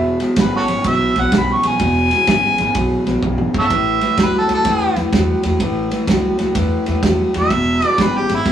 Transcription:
Already playing: E1 E2 B2 E5
0.20 E2 B2, snare, ride
0.36 G#1 E2 C#3, kick, snare, ride
0.41 B4
0.57 F#4 A4 C#5
0.68 G#1 E2 C#3, snare, ride
0.84 B1 E2 B2 E5, kick, ride
1.16 B1 E2 B2, snare, ride
1.21 F#5
1.32 B1 E2 C#3, kick, snare, ride
1.38 B5
1.53 C#6
1.63 B1 E2 C#3, snare, ride
1.68 G#5
1.79 E1 E2 B2, kick, ride
2.11 E2 B2, snare, ride
2.27 G#1 E2 C#3, kick, snare, ride
2.58 G#1 E2 C#3, snare, ride
2.75 B1 E2 B2, kick, ride
3.07 B1 E2 B2, snare, ride
3.22 B1 E2 C#3, kick, high tom
3.38 mid tom
3.54 G#1 E2 C#3, kick
3.59 A4 C#5 E5
3.70 A1 A2 E3, kick, ride
4.01 A2 E3, snare, ride
4.18 C#2 A2 F#3, kick, snare, ride
4.23 B4
4.38 A4
4.49 C#2 A2 F#3, snare, ride
4.54 A4
4.65 E2 A2 E3, kick, snare, ride
4.96 E2 A2 E3, snare, ride
5.13 E2 A2 F#3, kick, snare, ride
5.43 E2 A2 F#3, snare, ride
5.60 A1 A2 E3, kick, ride
5.91 A2 E3, snare, ride
6.07 C#2 A2 F#3, kick, snare, ride
6.39 C#2 A2 F#3, snare, ride
6.55 E2 A2 E3, kick, snare, ride
6.86 E2 A2 E3, snare, ride
7.03 E2 A2 F#3, kick, snare, ride
7.34 E2 A2 F#3, snare, ride
7.40 E5
7.50 E1 E2 B2, kick, ride
7.82 E2 B2, snare, ride
7.87 D5
7.98 G#1 E2 C#3 B4, kick, snare, ride
8.18 G4
8.29 G#1 E2 C#3, snare, ride
8.35 E4
8.46 B1 E2 B2, kick, snare, ride

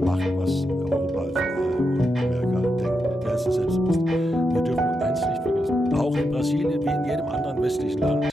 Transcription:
0.02 F#2
0.25 A#4
0.47 C#3
0.69 A#4
0.92 C#5
1.14 B4
1.36 C#5 F#6 A#6
1.41 C#7
1.57 F#4
1.79 C#3
1.99 B2
2.21 B4
2.43 F#3
2.64 B4
2.84 D5
3.04 C#5
3.25 D5
3.46 F#4
3.68 F#3
3.89 E3
4.12 B4
4.33 B3
4.55 B4
4.78 F#5
5.01 E5
5.22 F#5
5.46 G4
5.69 B3
5.91 D3
6.17 B4
6.39 D4
6.64 B4
6.87 F#5
7.09 E5
7.33 F#5
7.57 F#4
7.79 D4
8.02 D3 E5

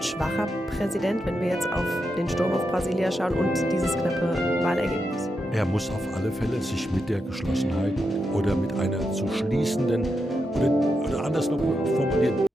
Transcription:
Already playing: G1 G3 E4 D5
0.20 C2 C5, concert bass drum, snare
0.46 C4 E4 G4, snare
0.73 G1, concert bass drum, snare
0.98 C4 E4 G4 A4, snare
1.24 F2 A3 D4, concert bass drum
1.50 D4 F4 B4, snare
1.76 F2, concert bass drum, snare
1.89 snare
2.02 D4 F4 C5, snare
2.27 F2 G3 B3 D5, concert bass drum, snare
2.53 B3 D4 G4, snare
2.79 F2, concert bass drum, snare
3.05 B3 D4 G4, snare
3.30 E2 C4 E4 G4 C5, concert bass drum, crash
3.57 snare
3.82 E2 C4 E4 G4 E5, concert bass drum, snare
3.96 snare
4.08 G5, snare
4.34 F2 F3 C4 D4 A4 F5, concert bass drum, snare
4.60 E4, snare
4.86 G2 B3 F4 A4 E5, concert bass drum, snare
5.11 D5, snare
5.37 C2 E3 C4 E4 G4 C5, concert bass drum
5.63 snare
5.89 C2 C4, concert bass drum, snare
6.02 snare
6.15 D4, snare
6.41 C2 E4, concert bass drum, snare
6.67 D4
6.93 C2 C4, concert bass drum, snare
7.18 B3
7.45 C2 C4, concert bass drum, crash
7.70 G3 C4 D4 E4 E5, snare
7.96 G1 G3 E4, concert bass drum, snare
8.09 snare
8.22 G3 C4 D4 E4 E5, snare
8.48 C2 C4, concert bass drum, snare
8.73 G3 C4 E4 E5, snare
9.00 G1 A3, concert bass drum, snare
9.25 G3 A3 C4 E4 E5, snare
9.50 F2 F3, concert bass drum
9.77 A3 B3 D4 F4 D5, snare
10.03 F2 D3, concert bass drum, snare
10.16 snare
10.29 A3 C4 D4 F4 D5, snare
10.55 F2 D4, concert bass drum, snare
10.81 G3 B3 G4 D5, snare
11.07 F2, concert bass drum, snare
11.32 G3 B3 D4 G4 D5, snare
11.58 E2 G3 C4 E4 G4 C5, concert bass drum, crash
11.85 G4, snare
12.10 E2 A4, concert bass drum, snare
12.24 snare
12.37 G4, snare

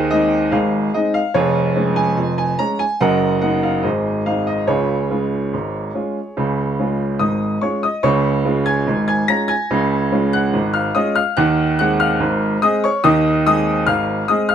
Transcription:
Already playing: D#2 D#3 G#4 C5 D#5
0.11 G#3 C4 D#4 D#5
0.52 G#1 G#2 G#4 C5 F5
0.94 G#3 C4 D#4 D#5
1.14 F5
1.34 F1 F2 F4 G#4 C#5
1.76 G#3 C#4
1.96 G#5
2.18 F1 F2
2.38 G#5
2.59 G#3 C#4 A#5
2.79 G#5
3.01 F#1 F#2 A#4 D#5 F#5
3.42 A#3 D#4 F#5
3.63 F5
3.83 G#1 G#2 G#4 C5 D#5
4.26 G#3 C4 D#4 F5
4.47 D#5
4.67 C#2 C#3 F4 G#4 C#5
5.10 G#3 C#4 F4
5.53 G#1 G#2
5.94 G#3 C#4 F4
6.37 C#2 C#3
6.80 G#3 C#4 F4
7.19 G#1 G#2 D#5 D#6
7.61 G#3 C#4 F4 C#5 C#6
7.83 D#5 D#6
8.03 C#2 C#3 C#5 C#6
8.45 G#3 C#4 F4
8.66 G#5 G#6
8.87 G#1 G#2
9.08 G#5 G#6
9.28 G#3 C#4 F4 A#5 A#6
9.48 G#5 G#6
9.71 C#2 C#3
10.11 G#3 C#4 F4
10.33 F#5 F#6
10.53 G#1 G#2
10.74 F5 F6
10.95 G#3 C#4 F4 D#5 D#6
11.15 F5 F6
11.37 D#2 D#3 F#5 F#6
11.79 G#3 C4 G#4 F#5 F#6
12.00 F5 F6
12.20 G#1 G#2
12.62 G#3 C4 G#4 D#5 D#6
12.84 C#5 C#6
13.04 D#2 D#3 D#5 D#6
13.47 G#3 C4 G#4 D#5 D#6
13.87 G#1 G#2 F5 F6
14.28 G#3 C4 G#4 D#5 D#6
14.49 F5 F6

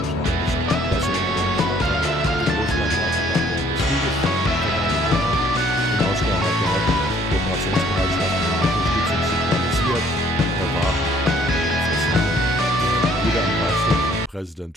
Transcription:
Already playing: A2 E3 A3 C#4 E4 A4 C#5 E5 C#6
0.02 D2, closed hi-hat
0.23 E1 E2 B2 E3 G#3 G#4 B4 E5 B5, kick, closed hi-hat
0.28 B3 E4
0.48 kick, closed hi-hat
0.68 E1 E5, snare, closed hi-hat
0.92 F1, kick, closed hi-hat
1.03 C#5
1.12 F#1 F#2 C#3 F#3 A3 F#4 A4 C#5 G#5, closed hi-hat
1.16 C#4 F#4
1.36 F#1, closed hi-hat
1.58 F#1 B4, snare, closed hi-hat
1.79 D2 D3 F3 A3 D4 F4 A4 D5 F5 A5, kick, closed hi-hat
1.83 F4
2.02 D2 E5, closed hi-hat
2.24 F5, kick, snare, closed hi-hat
2.46 D2 A5, snare, closed hi-hat
2.68 D2 G#5, kick, closed hi-hat
2.90 E1 E2 B2 E3 G#3 B3 G#4 B4 E5 B5, closed hi-hat
2.94 E4
3.12 closed hi-hat
3.35 E1, snare, closed hi-hat
3.57 C2, closed hi-hat
3.79 C#2 C#3 E3 G#3 C#4 E4 G#4, kick, crash
4.01 C#2 C#3 E3 G#3 C#4 E4 G#4, open hi-hat
4.23 F#2 C#3 E3 G#3 C#4 E4 G#4 C#5, snare, open hi-hat
4.45 E1 E2 B2 E3 G#3 B3 E4 G#4 E5, kick, crash
4.67 E1 E2 B2 E3 G#3 B3 E4 G#4 E5
4.89 D2 E2 B2 E3 G#3 B3 G#4, open hi-hat
4.93 E4
5.11 G#1 E2 B2 E3 G#3 B3 E4 G#4 D5, kick, snare, open hi-hat
5.33 B1 B2 F#3 B3 D4 F#4, kick, open hi-hat
5.55 B1 B2 F#3 B3 D4 F#4 F#5, open hi-hat
5.77 B1 B2 F#3 B3 D4 F#4, open hi-hat
5.99 G#1 B2 F#3 B3 D4 F#4 E5, snare, open hi-hat
6.21 A1 A2 E3 A3 C#4 A4, kick, open hi-hat
6.34 snare
6.42 A1 A2 E3 A3 C#4 A4 C#5, open hi-hat
6.64 A1 A2 E3 A3 C#4 A4 B4, open hi-hat
6.87 D2 A2 E3 A3 C#4 A4, kick, snare, open hi-hat
7.08 A1 A2 E3 A3 C#4 A4, open hi-hat
7.31 F#1 F#2 C#3 F#3 A3 C#4 F#4, kick, open hi-hat
7.52 F#1 F#2 C#3 F#3 A3 C#4 F#4, open hi-hat
7.74 F#1 F#2 C#3 F#3 A3 C#4 C#5, snare, open hi-hat
7.78 F#4
7.96 F#1 F#2 C#3 F#3 A3 C#4 F#4 E5, kick, open hi-hat
8.10 snare
8.18 F#1 F#2 C#3 F#3 A3 E5, open hi-hat
8.22 C#4 F#4
8.41 E2 F#2 C#3 F#3 A3 C#4 F#4, open hi-hat
8.62 A1 F#2 C#3 F#3 A3 C#4 D5, kick, snare, open hi-hat
8.66 F#4
8.85 E1 E2 B2 E3 G#3 B3 E4 G#4, kick, crash
9.07 E1 E2 B2 E3 G#3 B3 E4 G#4 E5
9.29 E1 E2 B2 E3 G#3 B3 E4 G#4, open hi-hat
9.51 E1 E2 B2 E3 G#3 B3 E4 G#4, snare, open hi-hat
9.73 G#1 E2 B2 E3 G#3 B3 E4 G#4, kick, open hi-hat
9.85 snare
9.94 E1 E2 B2 E3 G#3 B3 E4, open hi-hat
9.98 G#4
10.17 E1 E2 B2 E3 G#3 B3 E4, open hi-hat
10.21 G#4
10.39 A1 E2 B2 E3 G#3 B3 E4 G#4, kick, snare, open hi-hat
10.61 C2 E2 B2 E3 G#3 B3 E4 G#4, open hi-hat
10.82 C#2 C#3 E3 G#3 C#4 E4 G#4 C#5 E5 C#6, kick, crash
11.04 C#2 C#3 E3 G#3 C#4 E4 G#4, open hi-hat
11.26 C#2 C#3 E3 G#3 C#4 E4 G#4 F#5, snare, open hi-hat
11.48 E1 E2 B2 E3 G#3 B3 E4 G#4 B4 G#5 B5, kick, crash
11.70 E1 E2 B2 E3 G#3 B3 E4 G#4 G#5
11.91 D2 E2 B2 E3 G#3 B3 E4 G#4, open hi-hat
12.13 G#1 E2 B2 E3 G#3 B3 E4 G#4 F#5, kick, snare, open hi-hat
12.36 B1 B2 F#3 B3 D4 F#4 D5, kick, open hi-hat
12.58 B1 B2 F#3 B3 D4 F#4 D5, open hi-hat
12.80 B1 B2 F#3 B3 D4 F#4, open hi-hat
13.03 G#1 B2 F#3 B3 D4 F#4 E5, snare, open hi-hat
13.24 A1 A2 E3 A3 C#4 A4 C#5 E5, kick, crash
13.46 A1 A2 E3 A3 C#4 A4
13.68 A1 A2 E3 A3 C#4 A4, open hi-hat
13.76 D5
13.90 D2 A2 E3 A3 C#4 A4, kick, snare, open hi-hat
14.12 A1 A2 E3 A3 C#4 A4, open hi-hat

